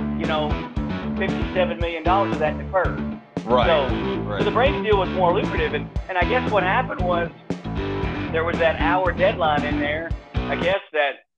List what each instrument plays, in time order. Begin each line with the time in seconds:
Already playing: overdriven electric guitar A3
0.00 fingered electric bass D2, overdriven electric guitar D3
0.23 fingered electric bass D2, overdriven electric guitar D3 A3, snare, crash
0.37 fingered electric bass D2, overdriven electric guitar D3 A3
0.49 fingered electric bass E2, overdriven electric guitar E3 B3, kick
0.63 muted fingered electric bass stroke, muted overdriven electric guitar stroke
0.76 fingered electric bass D2, overdriven electric guitar D3 A3, kick, crash
0.89 fingered electric bass F#2, overdriven electric guitar F#3 C#4
1.01 fingered electric bass D2, overdriven electric guitar D3 A3
1.13 fingered electric bass D2, overdriven electric guitar D3 A3
1.27 fingered electric bass D2, overdriven electric guitar D3 A3, snare, crash
1.41 fingered electric bass E2, overdriven electric guitar E3 B3, kick
1.55 fingered electric bass D2, overdriven electric guitar D3 A3
1.81 kick, crash
2.05 fingered electric bass A2, overdriven electric guitar A3 E4 A4, kick
2.32 fingered electric bass D2, overdriven electric guitar D3 A3, snare, crash
2.46 fingered electric bass D2, overdriven electric guitar D3 A3
2.84 fingered electric bass D2, overdriven electric guitar D3 A3, kick, crash
2.98 fingered electric bass D2, overdriven electric guitar D3 A3
3.12 muted overdriven electric guitar stroke, muted fingered electric bass stroke
3.37 snare, crash
3.50 fingered electric bass D2, overdriven electric guitar D3 A3
3.62 fingered electric bass B1, overdriven electric guitar B2 F#3 B3, kick
3.89 fingered electric bass A1, overdriven electric guitar A2 E3, kick, crash
4.00 fingered electric bass C2, overdriven electric guitar C3 G3
4.14 fingered electric bass A1, overdriven electric guitar A2 E3
4.39 fingered electric bass A1, overdriven electric guitar A2 E3, snare, crash
4.53 fingered electric bass A1, overdriven electric guitar A2 E3
4.66 fingered electric bass C2, overdriven electric guitar C3 G3, kick
4.79 muted overdriven electric guitar stroke, muted fingered electric bass stroke
4.92 fingered electric bass A1, overdriven electric guitar A2 E3, kick, crash
5.05 fingered electric bass D2, overdriven electric guitar D3 A3
5.18 fingered electric bass A1, overdriven electric guitar A2 E3
5.30 fingered electric bass A1, overdriven electric guitar A2 E3
5.43 fingered electric bass A1, overdriven electric guitar A2 E3, snare, crash
5.57 fingered electric bass C2, overdriven electric guitar C3 G3, kick
5.70 fingered electric bass A1, overdriven electric guitar A2 E3
5.96 kick, crash
6.22 fingered electric bass E2, overdriven electric guitar E3 B3 E4, kick
6.47 fingered electric bass A1, overdriven electric guitar A2 E3, snare, crash
6.61 fingered electric bass A1, overdriven electric guitar A2 E3
6.99 fingered electric bass A1, overdriven electric guitar A2 E3, kick, crash
7.13 fingered electric bass A1, overdriven electric guitar A2 E3
7.26 muted overdriven electric guitar stroke, muted fingered electric bass stroke
7.50 snare, crash
7.65 fingered electric bass A1, overdriven electric guitar A2 E3
7.76 fingered electric bass G1, overdriven electric guitar G2 D3 G3, kick
8.02 fingered electric bass E1, overdriven electric guitar E2 B2, kick, crash
8.15 fingered electric bass G1, overdriven electric guitar G2 D3
8.27 fingered electric bass E1, overdriven electric guitar E2 B2
8.54 fingered electric bass E1, overdriven electric guitar E2 B2, snare, crash
8.66 fingered electric bass E1, overdriven electric guitar E2 B2
8.80 fingered electric bass G1, overdriven electric guitar G2 D3, kick
8.91 muted overdriven electric guitar stroke, muted fingered electric bass stroke
9.05 fingered electric bass E1, overdriven electric guitar E2 B2, kick, crash
9.17 fingered electric bass A1, overdriven electric guitar A2 E3
9.30 fingered electric bass E1, overdriven electric guitar E2 B2
9.44 fingered electric bass E1, overdriven electric guitar E2 B2
9.57 fingered electric bass E1, overdriven electric guitar E2 B2, snare, crash
9.70 fingered electric bass G1, overdriven electric guitar G2 D3, kick
9.84 fingered electric bass E1, overdriven electric guitar E2 B2
10.11 kick, crash
10.34 fingered electric bass B1, overdriven electric guitar B2 F#3 B3, kick
10.61 fingered electric bass E1, overdriven electric guitar E2 B2, snare, crash